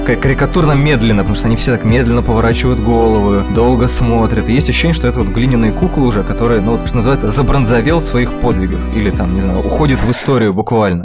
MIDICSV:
0, 0, Header, 1, 5, 480
1, 0, Start_track
1, 0, Key_signature, 1, "minor"
1, 0, Tempo, 413793
1, 273, Time_signature, 4, 2, 24, 8
1, 11682, End_track
2, 0, Start_track
2, 0, Title_t, "Synth texture"
2, 0, Program_c, 0, 99
2, 0, Note_on_c, 0, 67, 84
2, 0, Note_on_c, 0, 76, 75
2, 0, Note_on_c, 0, 86, 94
2, 2155, Note_off_c, 0, 67, 0
2, 2155, Note_off_c, 0, 76, 0
2, 2155, Note_off_c, 0, 86, 0
2, 2193, Note_on_c, 0, 71, 80
2, 2193, Note_on_c, 0, 87, 87
2, 2194, Note_on_c, 0, 78, 73
2, 5994, Note_off_c, 0, 71, 0
2, 5994, Note_off_c, 0, 87, 0
2, 5995, Note_off_c, 0, 78, 0
2, 6034, Note_on_c, 0, 74, 82
2, 6034, Note_on_c, 0, 79, 74
2, 6034, Note_on_c, 0, 88, 91
2, 9834, Note_off_c, 0, 74, 0
2, 9834, Note_off_c, 0, 79, 0
2, 9835, Note_off_c, 0, 88, 0
2, 9874, Note_on_c, 0, 71, 82
2, 9874, Note_on_c, 0, 78, 77
2, 9874, Note_on_c, 0, 87, 95
2, 11682, Note_off_c, 0, 71, 0
2, 11682, Note_off_c, 0, 78, 0
2, 11682, Note_off_c, 0, 87, 0
2, 11682, End_track
3, 0, Start_track
3, 0, Title_t, "Synth keys"
3, 0, Program_c, 1, 88
3, 0, Note_on_c, 1, 62, 91
3, 0, Note_on_c, 1, 74, 82
3, 30, Note_on_c, 1, 67, 80
3, 738, Note_off_c, 1, 67, 0
3, 752, Note_on_c, 1, 67, 89
3, 980, Note_off_c, 1, 74, 0
3, 994, Note_on_c, 1, 74, 82
3, 1219, Note_off_c, 1, 62, 0
3, 1233, Note_on_c, 1, 62, 96
3, 1462, Note_off_c, 1, 67, 0
3, 1476, Note_on_c, 1, 67, 86
3, 1698, Note_off_c, 1, 74, 0
3, 1712, Note_on_c, 1, 74, 92
3, 1937, Note_off_c, 1, 62, 0
3, 1950, Note_on_c, 1, 62, 76
3, 2191, Note_off_c, 1, 62, 0
3, 2191, Note_on_c, 1, 59, 106
3, 2192, Note_off_c, 1, 74, 0
3, 2194, Note_off_c, 1, 67, 0
3, 2435, Note_on_c, 1, 66, 86
3, 2671, Note_on_c, 1, 71, 89
3, 2905, Note_off_c, 1, 59, 0
3, 2919, Note_on_c, 1, 59, 75
3, 3383, Note_off_c, 1, 71, 0
3, 3397, Note_on_c, 1, 71, 84
3, 3622, Note_off_c, 1, 59, 0
3, 3636, Note_on_c, 1, 59, 80
3, 3857, Note_off_c, 1, 66, 0
3, 3871, Note_on_c, 1, 66, 87
3, 4582, Note_off_c, 1, 66, 0
3, 4596, Note_on_c, 1, 66, 84
3, 4820, Note_off_c, 1, 71, 0
3, 4834, Note_on_c, 1, 71, 85
3, 5060, Note_off_c, 1, 59, 0
3, 5074, Note_on_c, 1, 59, 90
3, 5293, Note_off_c, 1, 66, 0
3, 5307, Note_on_c, 1, 66, 83
3, 5537, Note_off_c, 1, 71, 0
3, 5550, Note_on_c, 1, 71, 106
3, 5788, Note_off_c, 1, 59, 0
3, 5802, Note_on_c, 1, 59, 75
3, 6030, Note_off_c, 1, 66, 0
3, 6030, Note_on_c, 1, 62, 92
3, 6031, Note_off_c, 1, 71, 0
3, 6037, Note_off_c, 1, 59, 0
3, 6266, Note_on_c, 1, 67, 79
3, 6508, Note_on_c, 1, 74, 84
3, 6737, Note_off_c, 1, 62, 0
3, 6751, Note_on_c, 1, 62, 82
3, 7219, Note_off_c, 1, 74, 0
3, 7233, Note_on_c, 1, 74, 83
3, 7456, Note_off_c, 1, 62, 0
3, 7470, Note_on_c, 1, 62, 90
3, 7697, Note_off_c, 1, 67, 0
3, 7711, Note_on_c, 1, 67, 84
3, 8418, Note_off_c, 1, 67, 0
3, 8432, Note_on_c, 1, 67, 88
3, 8660, Note_off_c, 1, 74, 0
3, 8674, Note_on_c, 1, 74, 82
3, 8900, Note_off_c, 1, 62, 0
3, 8914, Note_on_c, 1, 62, 96
3, 9142, Note_off_c, 1, 67, 0
3, 9156, Note_on_c, 1, 67, 84
3, 9377, Note_off_c, 1, 74, 0
3, 9391, Note_on_c, 1, 74, 90
3, 9616, Note_off_c, 1, 62, 0
3, 9630, Note_on_c, 1, 62, 81
3, 9871, Note_off_c, 1, 62, 0
3, 9871, Note_on_c, 1, 59, 103
3, 9872, Note_off_c, 1, 74, 0
3, 9874, Note_off_c, 1, 67, 0
3, 10115, Note_on_c, 1, 66, 89
3, 10351, Note_on_c, 1, 71, 95
3, 10585, Note_off_c, 1, 59, 0
3, 10599, Note_on_c, 1, 59, 75
3, 11062, Note_off_c, 1, 71, 0
3, 11076, Note_on_c, 1, 71, 88
3, 11301, Note_off_c, 1, 59, 0
3, 11315, Note_on_c, 1, 59, 85
3, 11537, Note_off_c, 1, 66, 0
3, 11551, Note_on_c, 1, 66, 85
3, 11682, Note_off_c, 1, 59, 0
3, 11682, Note_off_c, 1, 66, 0
3, 11682, Note_off_c, 1, 71, 0
3, 11682, End_track
4, 0, Start_track
4, 0, Title_t, "Analog synth pad"
4, 0, Program_c, 2, 89
4, 0, Note_on_c, 2, 52, 79
4, 0, Note_on_c, 2, 59, 73
4, 0, Note_on_c, 2, 62, 76
4, 0, Note_on_c, 2, 67, 89
4, 2154, Note_off_c, 2, 52, 0
4, 2154, Note_off_c, 2, 59, 0
4, 2154, Note_off_c, 2, 62, 0
4, 2154, Note_off_c, 2, 67, 0
4, 2192, Note_on_c, 2, 63, 75
4, 2193, Note_on_c, 2, 59, 78
4, 2193, Note_on_c, 2, 66, 88
4, 5994, Note_off_c, 2, 59, 0
4, 5994, Note_off_c, 2, 63, 0
4, 5994, Note_off_c, 2, 66, 0
4, 6032, Note_on_c, 2, 52, 76
4, 6032, Note_on_c, 2, 59, 73
4, 6032, Note_on_c, 2, 62, 73
4, 6032, Note_on_c, 2, 67, 85
4, 9834, Note_off_c, 2, 52, 0
4, 9834, Note_off_c, 2, 62, 0
4, 9834, Note_off_c, 2, 67, 0
4, 9873, Note_on_c, 2, 54, 78
4, 9873, Note_on_c, 2, 63, 87
4, 11682, Note_off_c, 2, 54, 0
4, 11682, Note_off_c, 2, 59, 0
4, 11682, Note_off_c, 2, 63, 0
4, 11682, End_track
5, 0, Start_track
5, 0, Title_t, "808-style bass"
5, 0, Program_c, 3, 38
5, 0, Note_on_c, 3, 28, 104
5, 226, Note_off_c, 3, 28, 0
5, 273, Note_on_c, 3, 28, 115
5, 1426, Note_off_c, 3, 28, 0
5, 1473, Note_on_c, 3, 28, 101
5, 1933, Note_off_c, 3, 28, 0
5, 2192, Note_on_c, 3, 35, 110
5, 2884, Note_off_c, 3, 35, 0
5, 2912, Note_on_c, 3, 35, 107
5, 4066, Note_off_c, 3, 35, 0
5, 4112, Note_on_c, 3, 35, 108
5, 5266, Note_off_c, 3, 35, 0
5, 5312, Note_on_c, 3, 35, 105
5, 6004, Note_off_c, 3, 35, 0
5, 6032, Note_on_c, 3, 28, 110
5, 6723, Note_off_c, 3, 28, 0
5, 6752, Note_on_c, 3, 28, 106
5, 7906, Note_off_c, 3, 28, 0
5, 7952, Note_on_c, 3, 28, 108
5, 9106, Note_off_c, 3, 28, 0
5, 9153, Note_on_c, 3, 28, 109
5, 9613, Note_off_c, 3, 28, 0
5, 9872, Note_on_c, 3, 35, 108
5, 10563, Note_off_c, 3, 35, 0
5, 10592, Note_on_c, 3, 35, 110
5, 11682, Note_off_c, 3, 35, 0
5, 11682, End_track
0, 0, End_of_file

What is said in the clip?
Ка- карикатурно медленно, потому что они все так медленно поворачивают голову, долго смотрят. И есть ощущение, что это вот глиняные куклы уже, которые, ну вот, что называется, забронзовел в своих подвигах. Или там, не знаю, уходит в историю буквально.